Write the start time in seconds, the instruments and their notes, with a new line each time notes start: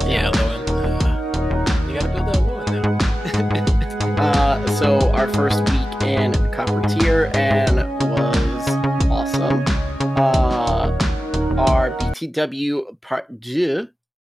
Already playing: analog synth pad D#4 A#4 C#5 F#5
0.00 analog synth bass D#1, closed hi-hat
0.17 analog synth bass D#1
0.34 analog synth bass D#2, kick, snare, closed hi-hat
0.67 analog synth bass D#1, closed hi-hat
0.84 analog synth bass D#1
1.00 analog synth bass D#2, kick, closed hi-hat
1.34 analog synth bass D#1, closed hi-hat
1.50 analog synth bass D#1
1.67 analog synth bass D#2, kick, snare, closed hi-hat
2.00 analog synth bass D#1, closed hi-hat
2.17 analog synth bass D#1
2.33 analog synth bass G#1, analog synth pad G#3 G#4 B4, kick, closed hi-hat
2.67 analog synth bass G#2, closed hi-hat
2.84 analog synth bass G#2
3.00 analog synth bass G#1, kick, snare, closed hi-hat
3.34 analog synth bass G#2, closed hi-hat
3.50 analog synth bass G#2
3.67 analog synth bass G#1, kick, closed hi-hat
4.00 analog synth bass G#2, closed hi-hat
4.17 analog synth bass G#2
4.34 analog synth bass G#1, kick, snare, closed hi-hat
4.67 analog synth bass G#2, closed hi-hat
4.84 analog synth bass G#2
5.00 analog synth bass G#1, kick, closed hi-hat
5.17 snare
5.34 analog synth bass G#2, closed hi-hat
5.50 analog synth bass G#2
5.67 analog synth bass G#1, kick, snare, closed hi-hat
6.00 analog synth bass G#2, closed hi-hat
6.17 analog synth bass G#2
6.34 analog synth bass G#1, kick, closed hi-hat
6.67 analog synth bass G#2, closed hi-hat
6.84 analog synth bass G#2
7.00 analog synth bass G#1, kick, snare, closed hi-hat
7.34 analog synth bass G#2, closed hi-hat
7.51 analog synth bass G#2
7.67 analog synth bass C#2, analog synth pad C#4 C#5 D#5 G#5, kick, closed hi-hat
8.00 analog synth bass C#3, closed hi-hat
8.17 analog synth bass C#3
8.34 analog synth bass C#2, kick, snare, closed hi-hat
8.67 analog synth bass C#3, closed hi-hat
8.84 analog synth bass C#3
9.00 analog synth bass C#2, kick, closed hi-hat
9.34 analog synth bass C#3, closed hi-hat
9.50 analog synth bass C#3
9.67 analog synth bass C#2, kick, snare, closed hi-hat
10.00 analog synth bass C#3, closed hi-hat
10.17 analog synth bass C#3
10.34 analog synth bass D#2, analog synth pad D#4 A#4 F#5, kick, closed hi-hat
10.51 snare
10.67 analog synth bass D#1, closed hi-hat
10.84 analog synth bass D#1
11.00 analog synth bass D#2, kick, snare, closed hi-hat
11.34 analog synth bass D#1, closed hi-hat
11.50 analog synth bass D#1
11.67 analog synth bass D#2, kick, closed hi-hat
12.00 analog synth bass D#1, closed hi-hat